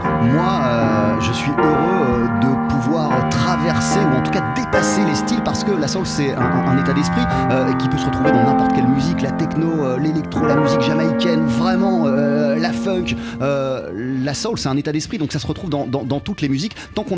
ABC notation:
X:1
M:4/4
L:1/8
Q:1/4=69
K:Bbdor
V:1 name="Grand piano"
E,,2 B,,2 [G,FB]4 | E,,2 E,2 [A,Ec]4 | F,,2 C,2 [=A,Cc]4 | [B,,B,DBd]8 |]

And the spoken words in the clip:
Moi, je suis heureux euh, de pouvoir traverser ou en tout cas dépasser les styles parce que la soul c'est un, état d'esprit euh, qui peut se retrouver dans n'importe quelle musique, la techno, euh, l'électro, la musique jamaïcaine, vraiment euh, la funk, la soul c'est un état d'esprit donc ça se retrouve dans, dans- toutes les musiques tant qu'on